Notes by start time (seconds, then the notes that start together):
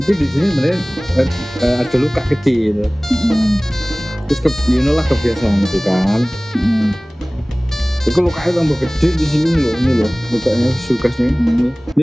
Already playing: D#2
0.09 A#4, ride
0.20 F2 A#4, ride
0.39 G#4, snare
0.50 A#2, hi-hat pedal, ride
0.68 G4, ride
0.79 D#2, ride
0.88 C#2
0.97 A#1, snare
1.01 A#4
1.08 F2, hi-hat pedal, ride
1.26 F4, kick, crash
1.38 G2
1.56 G4, snare
1.67 G#2, hi-hat pedal, ride
1.83 F4, muted upright bass stroke, snare, ride
1.95 A#2, ride
2.14 kick
2.24 G2, hi-hat pedal, ride
2.43 ride
2.54 F2, ride
2.83 D2, hi-hat pedal, ride
3.03 F5
3.12 D#2, ride
3.30 D#5, snare, ride
3.41 A#1, hi-hat pedal
3.59 C#5, kick, ride
3.70 G1 C5, ride
3.80 snare
3.89 snare, ride
3.99 G#1, hi-hat pedal, ride
4.18 ride
4.28 A#1 C#5, ride
4.48 D#5
4.58 C2, hi-hat pedal, ride
4.76 C#5, ride
4.87 C#2, ride
5.05 C5, kick, crash
5.15 D#2, hi-hat pedal
5.27 snare
5.35 A#4, snare, ride
5.44 F2, ride
5.63 D5, snare
5.73 C3, hi-hat pedal, ride
5.84 snare
5.92 snare, ride
6.03 A#2 G#4, ride
6.24 A#4
6.32 G#2, hi-hat pedal, ride
6.51 G4, ride
6.62 G2, ride
6.80 snare
6.90 D#2, hi-hat pedal, ride
7.10 ride
7.20 C#2, snare, ride
7.31 B1
7.39 G1, kick
7.49 B1, hi-hat pedal, ride
7.69 D5, ride
7.79 C2, ride
8.00 C5
8.08 G1 C5, hi-hat pedal, ride
8.26 A#4, kick, crash
8.38 A#1
8.67 D2, hi-hat pedal, ride
8.84 A4, snare, ride
8.95 C2, ride
9.13 A#4, ride
9.25 D2, hi-hat pedal, ride
9.43 C5, ride
9.54 D#2 A4, ride
9.72 G4, snare
9.83 F2 A4, hi-hat pedal, ride
10.01 A#4, snare, ride
10.12 A#2
10.23 snare
10.31 muted upright bass stroke, snare
10.42 G2, hi-hat pedal, ride
10.52 snare
10.60 snare, ride
10.71 F2, ride
10.88 muted upright bass stroke
10.99 C#2, hi-hat pedal, ride
11.17 ride
11.29 D2, ride
11.47 snare, ride
11.58 C2, hi-hat pedal, ride
11.76 ride
11.87 G1, snare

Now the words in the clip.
pikir di sini sebenarnya eh, eh, ada luka kecil Mm-mm. terus ke, you know lah kebiasaanku kan Mm-mm. Lukanya tambah gede di sini loh, ini loh lukanya sukasnya. Mm. Nih, ini